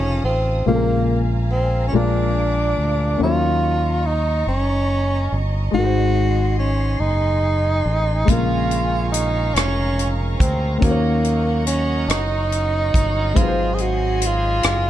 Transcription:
Already playing: fingered electric bass F1, grand piano C#3 A3 D#4 F4 C5, tenor saxophone C#4, string section F5 A5 D#6
0.24 fingered electric bass A1, tenor saxophone C4
0.66 fingered electric bass A#1, grand piano A#2 C#3 G#3 A#3 F4 A4, tenor saxophone A#3, string section F5 G#5 A#5
0.76 grand piano A#4
1.52 tenor saxophone C4
1.88 tenor saxophone C#4
1.92 fingered electric bass A#1, grand piano A#2 G#3 A#3 D4 F4 A#4, tenor saxophone D4, string section D6
2.78 fingered electric bass D2
3.18 fingered electric bass D#2, grand piano D#3 A#3 C#4 D#4, string section D#5 A#5 C#6
3.22 grand piano F#3 C#5, tenor saxophone F4
4.06 tenor saxophone D#4
4.47 fingered electric bass F#1, tenor saxophone C#4
5.32 fingered electric bass G1
5.71 fingered electric bass G#1, grand piano G#2 G#3 D#4, tenor saxophone F#4, string section G#5 C6
5.76 grand piano F#4 A#4
5.84 grand piano C5
6.59 tenor saxophone C#4
7.00 fingered electric bass F#1, tenor saxophone D#4
7.86 fingered electric bass A1
8.25 fingered electric bass A#1, grand piano A#2 C#3 G#3 A#3, tonewheel organ C#3 G#3 F4 A#4, string section F5 A#5 C#6, kick, closed hi-hat
8.30 tenor saxophone F4, grand piano F4 A#4
8.71 closed hi-hat
9.12 tenor saxophone D#4, closed hi-hat
9.55 fingered electric bass F1, tenor saxophone C#4, cross-stick, closed hi-hat
9.99 closed hi-hat
10.40 fingered electric bass D2, tenor saxophone C4, kick, closed hi-hat
10.75 grand piano A#3, tenor saxophone C4
10.79 fingered electric bass D#2, grand piano D#3 C#4 D#4 F#4, tonewheel organ F#3 C#4 D#4 G#4, string section D#5 F#5 C#6, kick, closed hi-hat
10.84 tenor saxophone A#3, grand piano C5
10.89 tonewheel organ A#4, grand piano C#5
11.24 closed hi-hat
11.67 tenor saxophone C#4, closed hi-hat
12.08 fingered electric bass F#1, tenor saxophone D#4, cross-stick, closed hi-hat
12.52 closed hi-hat
12.94 fingered electric bass G1, kick, closed hi-hat
13.34 fingered electric bass G#1, grand piano G#2 G#3 C4 D#4, tonewheel organ F#3 C4 D#4 G#4, tenor saxophone F4, string section G#5 C6, kick, closed hi-hat
13.39 grand piano F#3 B4
13.48 grand piano C5
13.74 tenor saxophone G#4
13.78 tenor saxophone F#4, closed hi-hat
14.22 closed hi-hat
14.26 tenor saxophone F4
14.63 fingered electric bass F#1, cross-stick, closed hi-hat

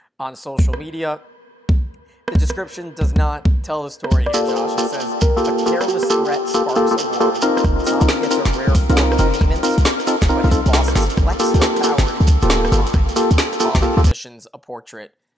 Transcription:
0.59 kick
0.73 cross-stick
1.69 kick
2.28 cross-stick
2.35 kick
2.50 cross-stick
3.01 kick
3.16 kick
3.45 kick
4.04 cross-stick
4.11 kick, shekere
4.26 soft synth lead D5, cross-stick
4.34 synth stab A#3 F4 G4 A4, soft synth lead D5, shekere
4.48 soft synth lead C5, shekere
4.56 shekere
4.78 synth stab A#3 F4 G4 A4, shekere
4.92 shekere
5.00 shekere
5.21 soft synth lead A#4, kick, shekere
5.37 synth stab A#3 F4 G4 A4, shekere
5.44 shekere
5.58 shekere
5.66 synth stab A#3 F4 G4 A4, shekere
5.81 cross-stick, shekere
5.88 soft synth lead G4, shekere
6.03 cross-stick
6.10 synth stab A#3 F4 G4 A4, shekere
6.25 soft synth lead G4, shekere
6.32 shekere
6.48 shekere
6.54 synth stab A#3 F4 G4 A4, shekere
6.69 shekere
6.75 synth stab A#3 F4 G4 A4, shekere
6.91 synth stab A#3 F4 G4 A4
6.98 shekere
7.13 shekere
7.20 synth stab A#3 F4 G4 A4, shekere
7.35 shekere
7.41 synth stab C4 D#4 F4 A#4, shekere
7.57 cross-stick, shekere
7.64 808-style bass F1, kick, cross-stick
7.79 shekere
7.87 synth stab C4 D#4 F4 A#4, open hi-hat, shekere
8.01 808-style bass C2, closed hi-hat, shekere
8.09 snare, shekere
8.23 cross-stick, closed hi-hat, shekere
8.31 synth stab C4 D#4 F4 A#4, open hi-hat, shekere
8.45 808-style bass F1, snare, closed hi-hat, shekere
8.53 shekere
8.67 808-style bass C2, shekere
8.75 kick, open hi-hat, shekere
8.89 808-style bass C2, synth stab C4 D#4 F4 A#4, closed hi-hat, shekere
8.96 snare, shekere
9.12 cross-stick, shekere
9.18 808-style bass F1, synth stab C4 D#4 F4 A#4, open hi-hat, shekere
9.34 closed hi-hat, shekere
9.41 808-style bass F1, kick, cross-stick, shekere
9.55 closed hi-hat, shekere
9.63 synth stab C4 D#4 F4 A#4, open hi-hat, shekere
9.78 808-style bass C2, closed hi-hat, shekere
9.85 snare, shekere
9.99 cross-stick, closed hi-hat, shekere
10.07 synth stab C4 D#4 F4 A4, open hi-hat, shekere
10.21 808-style bass F1, kick, snare, closed hi-hat, shekere
10.28 synth stab C4 D#4 F4 A#4, shekere
10.44 808-style bass C2, synth stab C4 D#4 F4 A#4, shekere
10.51 synth stab C4 D#4 F4 A4, kick, open hi-hat, shekere
10.66 808-style bass C2, closed hi-hat, shekere
10.73 snare, shekere
10.88 cross-stick, shekere
10.95 808-style bass G1, synth stab A#3 F4 G4 A4, snare, open hi-hat, shekere
11.10 closed hi-hat, shekere
11.17 808-style bass G1, kick, cross-stick, shekere
11.32 shekere
11.39 synth stab A#3 F4 G4 A4, open hi-hat, shekere
11.54 808-style bass D2, closed hi-hat, shekere
11.61 snare, shekere
11.76 cross-stick, closed hi-hat, shekere
11.83 synth stab A#3 F4 G4 A4, open hi-hat, shekere
11.98 808-style bass G1, snare, closed hi-hat, shekere
12.06 shekere
12.20 808-style bass D2, shekere
12.27 kick, open hi-hat, shekere
12.41 808-style bass D1, synth stab A#3 F4 G4 A4, closed hi-hat, shekere
12.50 snare, shekere
12.65 cross-stick, shekere
12.72 808-style bass G1, synth stab A#3 F4 G4 A4, open hi-hat, shekere
12.87 closed hi-hat, shekere
12.93 808-style bass G1, kick, cross-stick, shekere
13.09 closed hi-hat, shekere
13.16 synth stab A#3 F4 G4 A4, open hi-hat, shekere
13.31 808-style bass D2, closed hi-hat, shekere
13.38 snare, shekere
13.52 cross-stick, closed hi-hat, shekere
13.60 synth stab A#3 F4 G4 A4, open hi-hat, shekere
13.75 808-style bass G1, kick, snare, closed hi-hat, shekere
13.82 synth stab A#3 F4 G4 A4, shekere
13.97 808-style bass D2, synth stab A#3 F4 G4 A4, shekere
14.04 kick, open hi-hat, shekere

